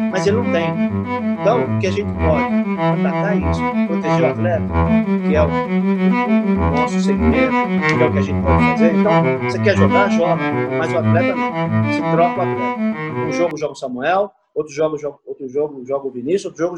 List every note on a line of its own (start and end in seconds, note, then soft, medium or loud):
0.00 0.12 A3 medium
0.14 0.28 E3 medium
0.28 0.43 G2 medium
0.45 0.60 C4 medium
0.60 0.75 E3 medium
0.76 0.91 A3 medium
0.91 1.06 G2 medium
1.07 1.22 B3 medium
1.22 1.37 A3 medium
1.38 1.54 E3 medium
1.52 1.68 C3 medium
1.69 1.85 A2 medium
1.85 2.01 G2 medium
2.01 2.17 F#2 medium
2.17 2.32 E2 medium
2.36 2.49 B3 medium
2.50 2.64 A3 medium
2.66 2.80 G3 medium
2.79 2.94 E3 medium
2.95 3.10 F#3 medium
3.11 3.26 E3 medium
3.27 3.42 F#3 medium
3.43 3.57 E2 medium
3.59 3.73 B3 medium
3.74 3.88 A3 medium
3.89 4.04 G3 medium
4.05 4.19 E3 medium
4.21 4.36 C3 medium
4.36 4.52 A2 medium
4.54 4.69 F#2 medium
4.71 4.86 E2 medium
4.89 5.03 A3 medium
5.06 5.19 G3 medium
5.21 5.34 F#3 medium
5.36 5.49 E2 medium
5.50 5.64 B3 medium
5.68 5.81 F#3 medium
5.83 5.96 G3 medium
5.98 6.12 F#3 medium
6.13 6.27 B3 medium
6.28 6.42 A3 medium
6.44 6.58 G3 medium
6.59 6.73 E2 medium
6.74 6.89 B3 medium
6.89 7.04 F#3 medium
7.04 7.19 G3 medium
7.20 7.34 D#2 loud
7.36 7.50 C4 medium
7.51 7.66 B3 medium
7.67 7.81 F#3 medium
7.81 7.96 D#3 medium
7.96 8.12 B2 medium
8.11 8.28 G2 medium
8.28 8.44 F#2 medium
8.44 8.60 E2 loud
8.61 8.77 B3 medium
8.78 8.93 A3 medium
8.91 9.07 G3 medium
9.07 9.23 E3 medium
9.23 9.40 C3 medium
9.40 9.56 B2 medium
9.56 9.73 A2 medium
9.72 9.90 G2 loud
9.92 10.07 B3 medium
10.08 10.23 A3 medium
10.23 10.39 E3 medium
10.37 10.54 D3 medium
10.54 10.70 B2 medium
10.69 10.86 C3 medium
10.85 11.02 B2 medium
11.01 11.18 A2 medium
11.19 11.35 C4 medium
11.36 11.52 B3 medium
11.52 11.69 E3 medium
11.69 11.87 A2 medium
11.86 12.04 D4 medium
12.02 12.21 E3 medium
12.20 12.39 B3 medium
12.40 12.58 B2 medium
12.59 12.77 B3 medium
12.79 12.95 A3 medium
12.96 13.13 D#3 medium
13.13 13.30 B2 medium
13.29 13.47 C4 medium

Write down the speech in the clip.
Mas ele não tem. Então, o que a gente pode atacar é isso. Proteger o atleta? Que é o, o, o nosso segmento, que é o que a gente pode fazer. Então, você quer jogar, joga, mas o atleta não. Você troca o atleta. Um jogo joga o Samuel, outro jogo joga, outro jogo joga o Vinícius, outro jogo